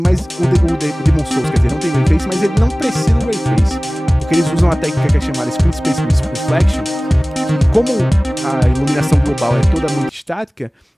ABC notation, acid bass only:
X:1
M:4/4
L:1/16
Q:1/4=119
K:Cm
V:1 name="Acid bass" clef=bass
C, C z C, G, C z2 C, z C E, C, C z C, | G, C z2 C, z C E, C, C z C, G, C z2 | C, z C E, C, C z C, G, C z2 C, z C E, | C, C z C, G, C z2 C, z C E, C, C z C, |
G, C z2 C, z C E, C, C z C, G, C z2 |]